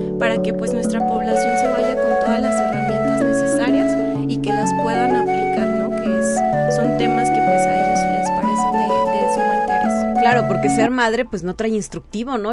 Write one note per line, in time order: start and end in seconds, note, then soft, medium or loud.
0.00 0.21 F#3 medium
0.00 0.36 A4 medium
0.20 0.68 C#5 medium
0.36 0.68 F#3 medium
0.68 0.99 B4 medium
0.84 1.16 A3 medium
1.00 1.47 F#5 medium
1.16 1.30 A4 medium
1.31 1.63 A4 medium
1.31 1.79 C#5 medium
1.31 1.67 F#5 loud
1.63 2.10 B4 medium
1.63 1.80 E5 medium
1.78 2.10 A4 medium
1.78 2.26 E5 medium
1.78 1.95 E5 medium
1.96 2.27 C#5 loud
2.11 2.57 F#5 medium
2.26 2.58 A3 medium
2.26 2.41 E5 loud
2.42 2.74 E5 loud
2.58 2.89 F#5 medium
2.73 3.05 C#3 medium
2.73 2.90 F#5 medium
2.89 3.37 A4 medium
2.89 3.23 E5 medium
3.05 3.19 C#4 medium
3.20 3.52 C#4 medium
3.20 3.68 E4 medium
3.20 3.67 C#5 medium
3.53 4.00 D4 medium
3.68 4.00 C#4 medium
3.68 4.15 G#4 medium
3.68 4.12 E5 medium
3.99 4.45 A4 medium
4.15 4.47 C#3 medium
4.47 4.78 A4 medium
4.47 4.64 G#5 medium
4.63 4.95 F#3 medium
4.63 4.96 A5 medium
4.79 5.26 D5 medium
4.94 5.10 F#4 medium
4.94 5.12 F#5 medium
5.10 5.42 F#4 medium
5.10 5.58 A4 medium
5.10 5.26 G#5 medium
5.27 5.56 F#5 medium
5.42 5.74 G#4 medium
5.57 5.89 A3 medium
5.57 6.05 E5 medium
5.57 5.88 E5 medium
5.90 6.08 E5 medium
6.06 6.37 A3 medium
6.06 6.39 C#5 medium
6.36 6.55 E5 medium
6.36 6.68 F#5 medium
6.53 6.84 D3 medium
6.53 6.86 D5 medium
6.68 7.16 B4 medium
6.84 6.99 D4 medium
6.84 7.00 E5 medium
7.00 7.32 D4 medium
7.00 7.47 F#4 medium
7.00 8.27 F#5 loud
7.32 7.63 E4 medium
7.47 7.79 F#3 medium
7.47 7.95 C#5 medium
7.80 8.27 D5 medium
7.95 8.27 F#3 medium
8.26 8.42 A5 loud
8.42 8.74 A3 medium
8.42 8.72 B5 medium
8.58 9.06 F#5 medium
8.73 8.88 A4 medium
8.73 8.88 A5 loud
8.89 9.21 A4 medium
8.89 9.37 C#5 medium
8.89 9.04 B5 loud
9.06 9.35 A5 medium
9.21 9.69 B4 medium
9.37 9.69 A4 medium
9.37 9.67 G#5 loud
9.68 10.15 F#5 medium
9.68 9.87 G#5 medium
9.84 10.16 A3 medium
9.84 10.15 E5 medium
10.16 10.34 F#5 loud
10.16 10.48 F#5 medium
10.32 10.64 C#3 medium
10.32 10.66 E5 medium
10.63 10.79 C#4 medium
10.63 10.84 F#5 medium
10.80 10.87 C#4 medium
10.80 10.87 E4 medium
10.80 10.87 G#5 loud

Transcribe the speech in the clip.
para que pues nuestra población se vaya con todas las herramientas necesarias y que las puedan aplicar, ¿no? Que es son temas que pues a ellos les parecen de, de suma interés. Claro, porque ser madre pues no trae instructivo, ¿no?